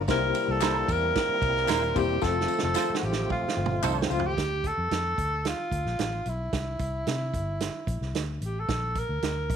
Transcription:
0.08 0.31 C2 loud
0.08 0.84 C3 medium
0.08 2.20 G3 medium
0.08 2.20 A#3 medium
0.08 0.87 A#3 medium
0.08 0.87 C4 medium
0.08 4.33 C4 medium
0.08 2.20 E4 medium
0.08 0.87 E4 medium
0.08 0.87 G4 medium
0.08 0.52 A#4 loud
0.08 0.87 C5 medium
0.08 kick loud
0.08 snare loud
0.08 ride medium
0.08 tambourine medium
0.34 ride medium
0.34 tambourine medium
0.48 0.82 C2 loud
0.48 0.93 A4 loud
0.61 0.75 E4 medium
0.61 0.75 A#4 medium
0.61 0.76 C5 loud
0.61 snare loud
0.61 clap medium
0.61 ride medium
0.61 tambourine loud
0.88 1.11 E2 loud
0.88 1.99 A#4 loud
0.88 kick loud
0.88 ride medium
0.88 tambourine medium
1.16 kick medium
1.16 snare loud
1.16 ride medium
1.16 tambourine soft
1.29 muted fingered electric bass stroke medium
1.42 1.65 C2 medium
1.42 kick loud
1.42 ride medium
1.42 tambourine soft
1.57 snare soft
1.68 1.92 D#1 medium
1.68 1.82 E4 medium
1.68 1.82 A#4 medium
1.68 1.82 C5 medium
1.68 snare loud
1.68 clap medium
1.68 ride medium
1.68 tambourine loud
1.95 2.19 E1 medium
1.95 2.15 A#3 medium
1.95 2.15 C4 medium
1.95 2.16 E4 medium
1.95 2.15 G4 medium
1.95 2.25 G4 loud
1.95 2.16 C5 medium
1.95 kick medium
1.95 ride medium
1.95 tambourine medium
2.22 2.45 F1 loud
2.22 4.35 F3 medium
2.22 4.35 A3 medium
2.22 3.01 C4 medium
2.22 3.01 F4 medium
2.22 4.35 F4 medium
2.22 3.01 A4 medium
2.22 2.63 A4 loud
2.22 kick loud
2.22 snare medium
2.22 tambourine medium
2.41 snare medium
2.48 tambourine medium
2.58 snare medium
2.63 2.74 F1 medium
2.63 2.99 A4 medium
2.75 2.89 F4 medium
2.75 2.90 A4 medium
2.75 2.90 C5 medium
2.75 snare medium
2.75 clap medium
2.75 tambourine loud
2.90 muted fingered electric bass stroke soft
2.95 3.06 F#4 medium
2.95 snare medium
3.03 3.26 A1 medium
3.03 3.30 G4 medium
3.03 tambourine medium
3.13 snare medium
3.30 4.07 F4 medium
3.30 kick medium
3.30 mid tom medium
3.44 muted fingered electric bass stroke soft
3.48 snare medium
3.57 3.79 G1 medium
3.66 mid tom loud
3.83 4.06 C2 loud
3.83 3.97 F4 medium
3.83 3.97 A4 medium
3.83 3.97 C5 loud
3.83 clap medium
3.83 floor tom medium
3.83 tambourine medium
4.02 snare loud
4.10 4.33 C#2 medium
4.10 4.30 C4 medium
4.10 4.30 F4 medium
4.10 4.28 F4 loud
4.10 4.30 C5 medium
4.10 tambourine medium
4.20 floor tom loud
4.26 4.68 G4 loud
4.37 4.71 D2 loud
4.37 kick medium
4.37 snare loud
4.37 closed hi-hat medium
4.64 5.49 A4 loud
4.64 kick medium
4.64 closed hi-hat medium
4.78 4.89 F2 medium
4.91 5.14 F2 medium
4.91 snare loud
4.91 closed hi-hat medium
5.18 5.52 D2 medium
5.18 kick medium
5.18 closed hi-hat medium
5.45 6.30 F4 medium
5.45 snare medium
5.45 closed hi-hat medium
5.72 5.83 D2 medium
5.72 kick medium
5.72 closed hi-hat medium
5.85 5.97 A#1 medium
5.85 snare soft
5.99 6.22 A1 medium
5.99 snare loud
5.99 closed hi-hat medium
6.26 6.49 B1 medium
6.26 8.16 E4 medium
6.26 closed hi-hat medium
6.53 6.76 C2 medium
6.53 kick medium
6.53 snare loud
6.53 closed hi-hat medium
6.79 7.03 C2 medium
6.79 kick medium
6.79 closed hi-hat medium
7.07 7.35 C3 loud
7.07 snare loud
7.07 closed hi-hat medium
7.33 7.68 G1 medium
7.33 kick medium
7.33 closed hi-hat medium
7.60 snare medium
7.60 closed hi-hat medium
7.87 7.99 A#1 medium
7.87 kick medium
7.87 closed hi-hat medium
8.01 8.13 C2 medium
8.01 snare soft
8.14 8.38 D2 medium
8.14 snare loud
8.14 closed hi-hat medium
8.41 8.64 A1 medium
8.41 8.61 G4 medium
8.41 closed hi-hat medium
8.59 9.00 A4 medium
8.69 9.03 A#1 loud
8.69 kick loud
8.69 snare loud
8.69 closed hi-hat medium
8.95 9.56 A#4 medium
8.95 kick medium
8.95 closed hi-hat medium
9.09 9.21 D2 medium
9.22 9.51 D2 medium
9.22 snare loud
9.22 closed hi-hat medium
9.50 9.56 A#1 medium
9.50 kick loud
9.50 closed hi-hat medium

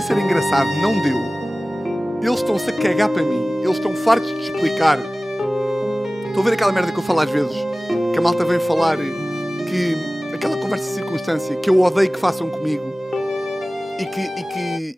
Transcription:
0.00 0.12 C3 medium
0.00 0.12 G#3 medium
0.00 0.13 C4 medium
0.00 0.18 G#4 loud
0.00 0.13 G#5 loud
0.10 2.75 G1 medium
0.10 2.75 G2 medium
0.10 2.76 G2 medium
0.10 2.76 F3 medium
0.10 1.91 G4 loud
0.10 2.76 A#4 medium
0.10 1.87 A#5 loud
0.53 2.29 D3 medium
0.96 2.75 F3 medium
1.41 2.75 A#3 soft
1.85 2.74 F4 medium
2.33 2.58 C5 medium
2.57 2.80 D#5 medium
2.78 5.36 C3 medium
2.78 4.51 D#4 medium
2.78 3.70 C5 medium
3.23 4.55 G3 soft
3.68 5.36 D#4 soft
3.68 4.59 D5 medium
4.12 4.98 G4 soft
4.54 5.38 G3 soft
4.54 5.42 G4 medium
4.54 4.87 D#5 loud
4.86 4.95 F5 medium
4.94 5.06 D#5 medium
4.99 5.39 G4 medium
5.04 5.15 D5 medium
5.13 5.24 D#5 medium
5.22 5.44 D5 medium
5.39 6.23 C3 medium
5.39 7.99 G#4 loud
5.39 6.06 C5 medium
5.82 6.65 G#3 medium
6.04 6.27 A#4 medium
6.24 7.07 C3 medium
6.24 7.11 G#4 medium
6.67 7.49 G#3 medium
7.09 7.89 C3 medium
7.09 7.51 C5 medium
7.50 7.90 G#3 soft
7.50 7.74 C5 medium
7.73 7.95 D#5 medium
7.90 10.39 A#2 medium
7.90 10.50 F4 medium
7.90 8.78 C5 loud
8.33 9.58 F3 soft
8.75 10.40 G3 medium
8.75 9.60 D5 medium
9.18 10.40 D3 medium
9.59 10.41 F3 medium
9.59 10.23 D#5 medium
10.02 10.43 D4 soft
10.22 10.45 D5 medium
10.43 13.10 C3 medium
10.43 12.64 G4 medium
10.43 10.88 D#5 medium
10.87 12.20 G3 soft
10.87 11.33 D5 medium
11.32 13.11 D#4 soft
11.32 11.72 C5 medium
11.70 11.77 D5 soft
11.75 12.67 G4 soft
11.75 12.18 C5 medium
12.16 12.24 A#4 soft
12.22 13.11 G3 soft
12.22 12.69 C5 medium
12.68 13.13 G4 soft
12.68 13.18 C5 medium
13.13 14.80 G2 medium
13.13 14.80 D3 medium
13.13 14.80 A#3 medium
13.13 14.80 G4 medium
13.13 13.63 D5 medium
13.61 14.07 F5 medium
14.06 14.41 G5 medium
14.42 14.51 G#5 medium
14.50 14.80 G5 medium

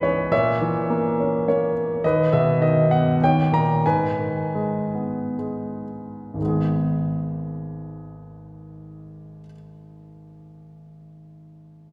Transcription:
0.00 0.29 C#2 soft
0.00 0.34 G#2 soft
0.00 0.34 C#3 soft
0.00 0.29 E3 soft
0.00 0.34 G#4 medium
0.00 0.35 B4 medium
0.00 0.03 C#5 medium
0.00 0.31 C#5 medium
0.00 0.35 D#5 medium
0.00 0.32 E5 medium
0.32 1.99 A#2 medium
0.32 1.47 C#5 medium
0.32 1.72 E5 medium
0.61 1.72 E3 soft
0.90 1.47 A#3 soft
1.20 2.02 C#4 soft
1.48 2.02 A#3 soft
1.48 2.00 C#5 medium
2.04 3.17 D#2 medium
2.04 2.87 B4 soft
2.04 2.33 D#5 medium
2.33 3.18 B2 soft
2.33 2.62 E5 medium
2.61 3.19 D#3 soft
2.61 2.89 D#5 medium
2.90 3.20 B3 soft
2.90 3.22 F#5 medium
3.21 3.83 D#2 soft
3.21 3.82 C#5 soft
3.21 3.51 G5 medium
3.52 3.83 A#2 soft
3.52 3.83 A#5 medium
3.85 6.37 G#2 soft
3.85 5.36 B4 soft
3.85 5.35 G#5 medium
4.19 5.84 D#3 soft
4.55 5.37 G#3 soft
4.95 6.37 B3 soft
5.39 6.37 G#3 soft
6.33 9.38 G#1 soft
6.33 9.40 D#2 soft
6.39 9.44 D#3 soft
6.39 9.46 G#3 soft
6.45 9.50 B3 soft
6.45 9.53 G#4 soft

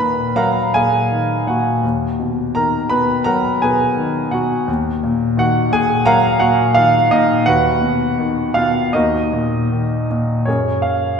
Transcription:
0.00 1.80 D#2 soft
0.00 0.74 A#2 soft
0.00 1.07 D#3 soft
0.00 0.37 A#4 medium
0.00 0.34 B4 medium
0.00 0.36 A#5 medium
0.00 0.37 B5 medium
0.36 1.80 F#3 medium
0.36 0.72 A#4 medium
0.36 0.71 F5 medium
0.36 0.71 F#5 medium
0.36 0.75 A#5 medium
0.74 1.45 A#2 soft
0.74 1.45 G#4 medium
0.74 1.45 F5 medium
0.74 1.50 G#5 medium
1.11 1.82 D#3 soft
1.47 1.83 A#2 soft
1.47 1.82 F#4 soft
1.47 1.81 F#5 medium
1.84 4.64 D#2 medium
2.20 2.90 B2 soft
2.55 3.94 D#3 medium
2.55 2.89 A#4 medium
2.55 2.88 A#5 medium
2.90 3.60 B2 medium
2.90 3.25 B4 medium
2.90 3.27 B5 medium
3.24 4.64 F#3 soft
3.24 3.60 A#4 medium
3.24 3.60 F#5 medium
3.24 3.59 A#5 medium
3.62 4.31 B2 medium
3.62 4.29 G#4 medium
3.62 4.29 B4 medium
3.62 4.34 G#5 medium
3.97 4.65 D#3 soft
4.31 4.67 B2 medium
4.31 4.66 F#4 medium
4.31 4.65 F#5 medium
4.68 7.43 D#2 medium
5.03 5.69 A#2 medium
5.37 6.71 D#3 medium
5.37 5.70 F#4 medium
5.37 5.73 F#5 medium
5.71 6.39 A#2 medium
5.71 6.04 G#4 medium
5.71 6.07 G#5 medium
6.05 7.42 F#3 medium
6.05 6.38 A#4 medium
6.05 6.38 F5 medium
6.05 6.38 F#5 medium
6.05 6.41 A#5 loud
6.40 7.10 A#2 medium
6.40 6.73 F#4 medium
6.40 6.76 F#5 medium
6.75 7.45 D#3 medium
6.75 7.09 F4 medium
6.75 7.12 F5 medium
7.11 7.45 A#2 medium
7.11 7.45 D#4 medium
7.11 7.48 D#5 medium
7.46 8.90 D#2 medium
7.46 8.53 F#4 medium
7.46 8.53 B4 medium
7.46 8.60 F#5 medium
7.81 8.55 B2 medium
8.19 8.92 D#3 medium
8.54 8.93 B2 medium
8.54 8.92 F4 medium
8.54 8.94 F5 medium
8.93 10.43 D#2 medium
8.93 10.06 D#4 medium
8.93 10.06 F#4 medium
8.93 10.06 A#4 medium
8.93 10.05 D#5 medium
9.33 10.09 A#2 medium
9.72 10.46 D#3 medium
10.10 10.46 A#2 medium
10.45 11.19 F#2 soft
10.45 11.19 G#4 soft
10.45 11.19 A#4 soft
10.45 10.85 C#5 medium
10.82 11.19 F5 medium

